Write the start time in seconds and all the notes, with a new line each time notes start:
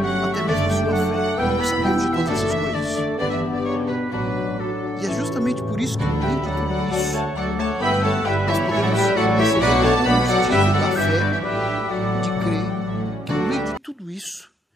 Already playing: A3 C#4 G4 C#6
0.03 F#3 F#5
0.33 E3 E5
0.47 F#1 D3 A3 D4 A4 D5 D6
0.70 G3 G5
0.92 F#3 A3 F#5 D6
1.15 F#3 F#5
1.37 E1 G3 B3 E4 B4 G5 E6
1.60 B3 B5
1.83 G3 B3 G4 G5 E6
2.13 E3 E5
2.27 F#1 A2 A3 D4 F#4 A4 D6
2.51 E3 E5
2.72 D3 A3 D4 A4 D5 D6
2.95 D3 D5
3.17 G1 D3 B3 D4 G4 B4 D5 D6
3.29 E3 E5
3.53 D3 D5
3.64 C#3 C#5
3.88 B2 B4
4.11 A1 B2 F#3 D4 F#4 B4 D6
4.59 A2 F#3 D4 F#4 A4 D6
4.84 D4
5.06 A1 A2 E3 C#4 E4 C#6
5.15 A2
5.23 A2
5.30 F#4
5.38 A2
5.46 A2
5.53 A2 G4
5.61 A2
5.68 A2
5.76 A2 A4
5.83 A2
5.91 A2
5.99 D2 D3 F#3 D4 F#4 A4 D5 B5
6.13 A3 A4
6.22 F#3 G3 F#4 G4 B4 E5 G5
6.35 A3 A4
6.45 D2 F#3 F#4 A4 D5 F#5
6.57 A3 A4
6.67 F#3 F#4 A4 D5 F#5
6.80 A3 A4
6.90 D2 F#3 F#4 A4 D5 F#5 A5
7.02 A3 A4
7.13 F#3 A3 F#4 A4 C#5 F#5 A5
7.25 A3 A4
7.36 D2 F#3 F#4 A4 D5 F#5 D6
7.48 A3 A4
7.58 F#3 A3 F#4 A4 C#5 F#5 A5
7.70 A3 A4
7.80 G1 G2 G3 B3 E4 B4 E5 G5 B5 E6
7.92 B3 G4
8.02 G3 A3 E4 A4 C#5 F#5 A5
8.14 B3 G4
8.25 G1 G2 G3 E4 G4 B4 E5 G5 B5
8.36 B3 G4
8.47 E3 G3 E4 G4 C#5 E5
8.58 B3 G4
8.70 A1 A2 E3 A3 E4 A4 C#5 E5
8.81 F#3 C#4 F#4 A4 D5 F#5
8.92 G3 A3 E4 G4 B4 E5 G5
9.04 C#4 A4
9.15 A1 A2 F#3 A3 E4 F#4 A4 D5 F#5 C#6
9.26 C#4 A4
9.38 E3 A3 E4 G4 C#5 E5
9.50 C#4 A4
9.60 B1 B2 F#3 D4 F#4 B4 D5 F#5 D6
9.73 B3 F#4
9.82 F#3 A3 D4 A4 C#5 F#5 A5
9.94 B3 F#4
10.05 B1 B2 F#3 B3 D4 B4 D5 F#5 B5 D6
10.17 B3 F#4
10.27 F#3 D4 F#4 A4 D5 F#5
10.39 B3 F#4
10.50 G1 G2 G3 D4 G4 B4 E5 G5 E6
10.62 B3 E4
10.73 F#3 G3 D4 F#4 A4 D5 F#5
10.85 B3 E4
10.96 G1 G2 E3 G3 D4 E4 G4 B4 E5 G6
11.08 B3 E4
11.19 D3 G3 D4 F#4 B4 D5
11.31 E3 B3 E4 G4 C#5 E5
11.42 A1 A2 F#3 G3 D4 G4 B4 E5 G5 D6
11.54 A3 F#4
11.66 F#3 D4
11.78 A3 F#4
11.89 A1 A2 F#3 F#4 A4 D5 F#5
12.12 B3
12.36 A1 A2 A3
12.60 A3
12.70 G5
12.79 A2 A3 F#5
12.83 A1
12.88 E5
12.97 F#5
13.07 C#4
13.29 D2 D3 A3 D4 F#4 A4 D5 D6
13.51 G3 G4 B4 E5 G5
13.74 F#5 B5